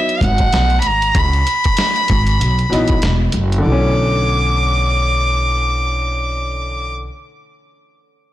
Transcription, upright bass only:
0.21 G#1
0.53 B1
0.84 G#1
1.15 C#2
2.10 G#1
2.40 B1
2.71 A#1
3.03 E1
3.34 F#1
3.66 B1

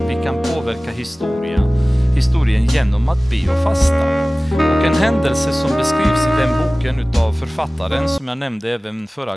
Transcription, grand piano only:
Already playing: G#3 C#4 D#4 F#4 A#4
1.20 G#3 B3 E4 G#4
4.51 G3 C#4
4.57 D#4 F4
4.62 A#4
5.67 C#4 G4

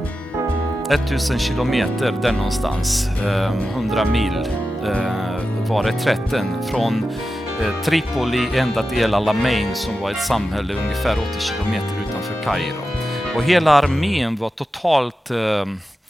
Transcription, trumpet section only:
7.59 F4 G4 D5 D#5
8.34 F4 G4 D5 D#5
9.38 G#4 A#4 C#5 F5
10.12 G4 C#5 D#5 F5
11.46 G#4 A#4 C5 G5
13.24 F4 B4 C#5 D#5

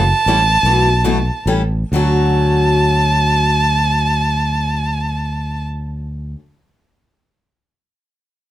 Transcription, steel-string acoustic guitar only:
0.27 E3 G3 C#4 E4 A4
0.65 B2 E3 A3 E4 F#4
1.04 B2 E3 A3 E4 F#4
1.47 E3 G3 C#4 E4 A4
1.93 D3 F#3 A3 C#4 F#4

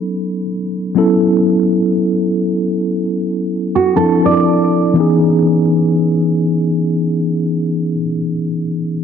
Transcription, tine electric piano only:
Already playing: F#3 B3 C#4 D#4 A4
0.95 F#3 B3 C#4 E4 A4
3.96 F3 C4 D4 E4 A4
4.93 E3 B3 C#4
4.98 D#4 G#4

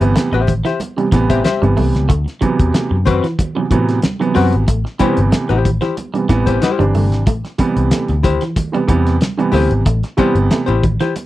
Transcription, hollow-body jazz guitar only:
0.33 G4 C5 E5
0.65 G4 C5 E5
1.30 G4 C5 E5
1.44 G4 C5 E5
3.05 C4 F#4 B4
4.35 C4 F#4 B4
5.00 E4 G4 C5
5.49 E4 G4 C5
5.81 E4 G4 C5
6.46 E4 G4 C5
6.62 E4 G4 C5
8.23 E4 G4 C5
9.52 E4 G4 C5
10.17 E4 G4 C5
10.66 E4 G4 C5
11.00 E4 G4 C5

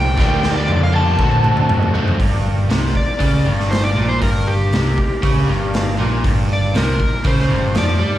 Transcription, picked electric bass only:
Already playing: C2
0.17 D2
0.69 F2
1.19 D2
1.70 F#2
2.20 G1
2.69 C2
2.95 muted picked electric bass stroke
3.20 C#2
3.46 G1
3.96 A#1
4.22 G1
4.72 C2
4.97 muted picked electric bass stroke
5.23 C#2
5.49 G1
6.00 A#1
6.25 G1
6.75 C2
7.00 muted picked electric bass stroke
7.25 C#2
7.50 G1
7.75 F2
8.02 G2

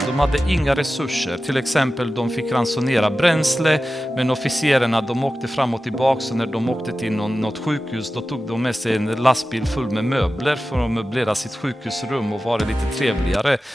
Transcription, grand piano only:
0.00 D3 D4 F4 C5
0.73 C3 C4 D#4
0.78 A#4
3.32 C3 C4 E4
3.38 A#4
5.93 C3 C4 E4 A#4
6.65 F3 C4 D#4
6.71 A4
9.61 D3 D4 E4
9.67 C5
9.72 F4
12.59 C3 C4 D#4 A#4

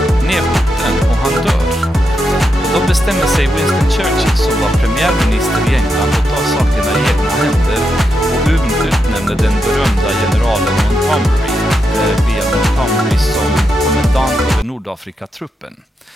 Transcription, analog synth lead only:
0.08 A4
0.32 G#4
0.67 A4
1.02 C#5
1.25 G#4
1.60 B4
1.95 A4
2.18 G#4
2.53 A4
2.87 C#5
3.22 B4
3.46 G#4
3.81 A4
4.04 F#4
4.39 A4
4.74 C#5
5.08 B4
5.32 F#4
5.66 A4
5.90 A4
6.25 A4
6.60 D5
6.94 B4
7.18 A4
7.53 A4
7.76 G#4
8.11 A4
8.46 C#5
8.69 G#4
9.04 B4
9.39 A4
9.62 G#4
9.97 A4
10.32 C#5
10.66 B4
10.90 G#4
11.25 A4
11.48 F#4
11.83 A4
12.18 C#5
12.53 B4
12.76 F#4
13.11 A4
13.34 A4
13.69 A4
14.04 D5
14.39 B4

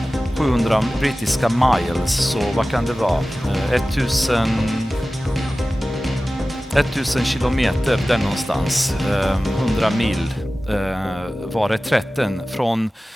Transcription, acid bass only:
0.03 C3
0.13 C4
0.36 C3
0.48 C3
0.59 C3
0.71 A#2
0.82 C4
0.94 C3
1.04 C4
1.27 C3
1.39 C3
1.50 C3
1.62 A#2
1.73 C4
1.85 C3
1.95 C4
2.18 C3
2.30 C3
2.41 A#3
2.53 C3
2.64 C4
2.76 C3
2.86 C3
2.98 C4
3.09 C3
3.21 C3
3.31 C3
3.43 A#2
3.54 C4
3.66 C3
3.77 C4
3.99 C3
4.11 C3
4.22 C3
4.34 A#2
4.45 C4
4.57 C3
4.68 C4
4.91 C3
5.03 C3
5.13 C3
5.26 A#2
5.36 C4
5.48 C3
5.59 C4
5.82 C3
5.94 C3
6.05 C3
6.17 A#2
6.27 C4
6.39 C3
6.50 C4
6.73 C3
6.85 C3
6.95 C3
7.08 A#2
7.18 C4
7.30 C3
7.41 C4
7.64 C3
7.76 C3
7.87 C3
7.98 A#2
8.09 C4
8.21 C3
8.31 C4
8.54 C3
8.66 C3
8.77 C3
8.89 A#2
8.99 C4
9.12 C3
9.22 C4
9.45 C3
9.57 C3
9.68 C3
9.80 F3
9.90 G3
10.02 C4
10.13 G3

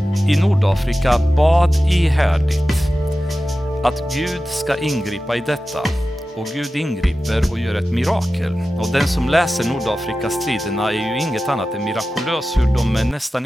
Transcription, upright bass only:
Already playing: G2
0.72 F1
1.12 D2
3.48 C2
7.03 D2
7.43 F2
9.80 C2
12.56 C2

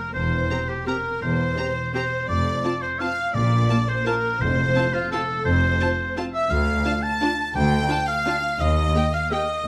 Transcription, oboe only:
Already playing: A#4
0.14 C5
0.69 G4
0.87 A#4
1.22 C5
1.94 C5
2.29 D5
2.82 C5
3.00 F5
3.34 D5
3.89 C5
4.07 A#4
4.41 C5
4.94 F4
5.11 A4
5.45 C5
6.34 E5
6.50 F5
7.03 A5
7.55 G5
8.08 F5
8.60 D#5
9.14 F5
9.32 D#5

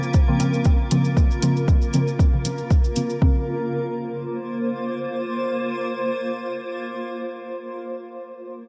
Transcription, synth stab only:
Already playing: C#3 F3 A#3 C4
0.28 C#3 F3 A#3 C4
0.40 C#3 F3 A#3 C4
0.91 C#3 F3 A#3 C4
1.42 C#3 F3 A#3 C4
1.93 C#3 F3 A#3 C4
2.33 C#3 F3 A#3 C4
2.45 C#3 F3 A#3 C4
2.96 C#3 F3 A#3 C4
3.22 C#3 F3 A#3 C4

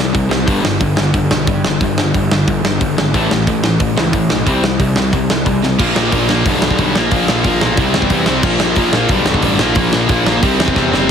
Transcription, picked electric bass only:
0.00 C2
0.15 C2
0.32 C2
0.48 G1
0.65 G1
0.81 G1
0.97 G1
1.14 G1
1.31 B1
1.47 G2
1.64 G1
1.81 G1
2.14 G1
2.31 G1
2.47 G1
2.63 G1
2.81 G1
2.98 G#1
3.14 A1
3.31 A1
3.47 A1
3.64 A1
3.80 A1
3.97 C#2
4.13 A2
4.30 B1
4.47 C2
4.79 C2
4.96 C2
5.13 C2
5.29 C2
5.46 C2
5.63 C2
5.79 A#1
5.95 A#1
6.12 A#1
6.29 A#1
6.45 B1
6.61 B1
6.78 B1
6.96 A#1
7.11 A#1
7.29 A#1
7.44 A#1
7.61 B1
7.77 C2
7.94 E2
8.10 E2
8.26 C2
8.43 A#1
8.59 A#1
8.77 A#1
8.92 A#1
9.09 B1
9.25 B1
9.43 A1
9.59 A#1
9.76 A#1
9.92 A#1
10.10 A#1
10.25 A#1
10.43 C2
10.59 E2
10.76 E2
10.92 F#1

